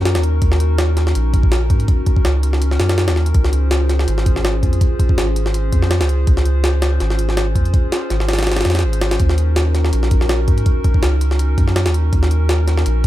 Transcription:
Already playing: sub bass F#2, ambient pad C#4 D#4 F#4 A#4
0.05 snare, closed hi-hat
0.15 sub bass D#2, snare, closed hi-hat
0.23 closed hi-hat
0.41 sub bass D#2, ambient pad C#4 D#4 F#4 A#4, kick, closed hi-hat
0.52 snare
0.60 closed hi-hat
0.78 snare, closed hi-hat
0.97 ambient pad C#4 D#4 F#4 A#4, snare, closed hi-hat
1.07 snare
1.15 sub bass A#1, closed hi-hat
1.33 kick, closed hi-hat
1.43 kick
1.52 snare, closed hi-hat
1.70 sub bass G#2, kick, closed hi-hat
1.80 closed hi-hat
1.88 ambient pad C#4 D#4 F#4 A#4, kick, closed hi-hat
2.06 kick, closed hi-hat
2.16 kick
2.25 sub bass C#2, snare, closed hi-hat
2.43 ambient pad C#4 D#4 F#4 A#4, closed hi-hat
2.53 snare
2.62 closed hi-hat
2.71 snare
2.80 sub bass F#2, snare, closed hi-hat
2.89 snare, closed hi-hat
2.98 snare, closed hi-hat
3.08 sub bass D#2, snare, closed hi-hat
3.16 snare
3.26 closed hi-hat
3.34 sub bass C#2, ambient pad C#4 F4 G#4 C5, kick, closed hi-hat
3.44 snare
3.53 closed hi-hat
3.71 snare, closed hi-hat
3.89 ambient pad C#4 F4 G#4 C5, snare, closed hi-hat
3.99 snare
4.08 sub bass G#1, closed hi-hat
4.18 snare
4.26 kick, closed hi-hat
4.36 snare
4.45 snare, closed hi-hat
4.63 sub bass F2, kick, closed hi-hat
4.73 closed hi-hat
4.81 ambient pad C#4 F4 G#4 C5, kick, closed hi-hat
4.99 kick, closed hi-hat
5.09 kick
5.18 sub bass G#1, snare, closed hi-hat
5.35 ambient pad C#4 F4 G#4 C5, closed hi-hat
5.46 snare
5.54 closed hi-hat
5.72 sub bass F2, kick, closed hi-hat
5.83 snare
5.91 snare, closed hi-hat
6.00 sub bass C#2, snare, closed hi-hat
6.09 closed hi-hat
6.27 sub bass C#2, ambient pad C#4 F4 G#4 C5, kick, closed hi-hat
6.37 snare
6.45 closed hi-hat
6.64 snare, closed hi-hat
6.82 ambient pad C#4 F4 G#4 C5, snare, closed hi-hat
7.00 sub bass G#1, snare, closed hi-hat
7.10 snare
7.19 closed hi-hat
7.29 snare
7.37 snare, closed hi-hat
7.55 sub bass F2, kick, closed hi-hat
7.65 closed hi-hat
7.73 ambient pad C#4 F4 G#4 C5, kick, closed hi-hat
7.92 snare, closed hi-hat
8.10 sub bass G#1, snare, closed hi-hat
8.20 snare
8.28 ambient pad C#4 F4 G#4 C5, snare, closed hi-hat
8.33 snare, closed hi-hat
8.39 snare, closed hi-hat
8.43 snare, closed hi-hat
8.47 snare, closed hi-hat
8.52 snare, closed hi-hat
8.56 snare, closed hi-hat
8.61 snare, closed hi-hat
8.65 sub bass F2, snare, closed hi-hat
8.70 snare, closed hi-hat
8.75 snare, closed hi-hat
8.79 snare, closed hi-hat
8.83 sub bass G#1
8.93 closed hi-hat
9.01 snare, closed hi-hat
9.11 snare, closed hi-hat
9.20 sub bass D#2, ambient pad C#4 D#4 F#4 A#4, kick, closed hi-hat
9.29 snare
9.38 closed hi-hat
9.56 snare, closed hi-hat
9.75 ambient pad C#4 D#4 F#4 A#4, snare, closed hi-hat
9.85 snare
9.93 sub bass A#1, closed hi-hat
10.03 snare
10.11 kick, closed hi-hat
10.21 snare
10.29 snare, closed hi-hat
10.48 sub bass G#2, kick, closed hi-hat
10.58 closed hi-hat
10.66 ambient pad C#4 D#4 F#4 A#4, kick, closed hi-hat
10.84 kick, closed hi-hat
10.94 kick
11.03 sub bass C#2, snare, closed hi-hat
11.21 ambient pad C#4 D#4 F#4 A#4, closed hi-hat
11.31 snare
11.39 closed hi-hat
11.58 sub bass F#2, kick, closed hi-hat
11.68 snare
11.76 snare, closed hi-hat
11.86 sub bass D#2, snare, closed hi-hat
11.94 closed hi-hat
12.13 sub bass D#2, ambient pad C#4 D#4 F#4 A#4, kick, closed hi-hat
12.23 snare
12.31 closed hi-hat
12.49 snare, closed hi-hat
12.68 ambient pad C#4 D#4 F#4 A#4, snare, closed hi-hat
12.78 snare
12.86 sub bass A#1, closed hi-hat

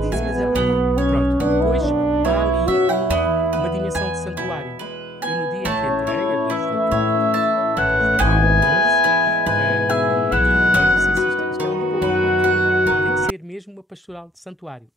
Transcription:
Already playing: steel-string acoustic guitar G#2 E3 G#3 B3 G#4, french horn G#3, mandolin B3 E4 B4 G#5
0.12 upright bass A#1, french horn A3, steel-string acoustic guitar B3, mandolin G#5
0.35 french horn B3
0.55 upright bass B1, steel-string acoustic guitar B2, mandolin B3
0.98 steel-string acoustic guitar C#4, french horn C#4, mandolin C#5
1.40 upright bass B1, steel-string acoustic guitar B3, french horn D4, mandolin F#5
1.62 french horn E4
1.82 upright bass B1, steel-string acoustic guitar F#2, french horn D4
2.25 steel-string acoustic guitar B3, french horn E4, mandolin C#5
2.67 upright bass B2, steel-string acoustic guitar C#4, french horn F#4, mandolin E5
2.89 french horn E4, mandolin F#5
3.09 steel-string acoustic guitar E2, upright bass E2, mandolin B3
3.53 steel-string acoustic guitar B3, mandolin B4
3.95 upright bass E2, steel-string acoustic guitar G#3, mandolin G#5
4.37 steel-string acoustic guitar B2, mandolin E4
4.79 steel-string acoustic guitar G#3, mandolin B4
5.22 steel-string acoustic guitar B3, mandolin G#5
5.63 upright bass A1, steel-string acoustic guitar A2, mandolin A3 A5, french horn E4, clarinet C#5
5.87 steel-string acoustic guitar C#4
6.07 steel-string acoustic guitar E4, mandolin C#5
6.29 steel-string acoustic guitar C#4
6.50 steel-string acoustic guitar E3, mandolin E4, clarinet E5
6.72 steel-string acoustic guitar A3
6.91 upright bass A2, steel-string acoustic guitar A2, mandolin C#5
7.14 steel-string acoustic guitar C#4
7.34 steel-string acoustic guitar E4, mandolin A5
7.57 steel-string acoustic guitar C#4
7.77 upright bass A1, steel-string acoustic guitar E3, french horn C#4, mandolin E4, clarinet F#5
8.00 steel-string acoustic guitar A3
8.19 upright bass G#1, mandolin B3 G#5, french horn E4, clarinet G#5
8.42 steel-string acoustic guitar B3
8.62 steel-string acoustic guitar G#4, mandolin B4
8.85 steel-string acoustic guitar B3
9.04 steel-string acoustic guitar E3, mandolin E4
9.27 steel-string acoustic guitar G#3
9.46 upright bass G#2, steel-string acoustic guitar G#2, mandolin B4, clarinet G#5
9.69 steel-string acoustic guitar B3
9.90 steel-string acoustic guitar G#4, clarinet E5, mandolin G#5
10.10 steel-string acoustic guitar B3
10.31 upright bass B1, steel-string acoustic guitar E3, mandolin E4, clarinet F#5
10.54 steel-string acoustic guitar G#3
10.74 upright bass F#1, steel-string acoustic guitar F#2, mandolin B3 F#5, french horn F#4
10.96 steel-string acoustic guitar D#4
11.17 steel-string acoustic guitar F#4, mandolin B4
11.38 steel-string acoustic guitar D#4
11.59 steel-string acoustic guitar D#3, mandolin D#4
11.81 steel-string acoustic guitar B3
12.01 steel-string acoustic guitar F#2, upright bass F#2, mandolin B4, clarinet F#5
12.23 steel-string acoustic guitar D#4
12.44 steel-string acoustic guitar F#4, mandolin F#5
12.65 steel-string acoustic guitar D#4
12.86 upright bass F#1, steel-string acoustic guitar D#3, mandolin D#4
13.08 steel-string acoustic guitar B3

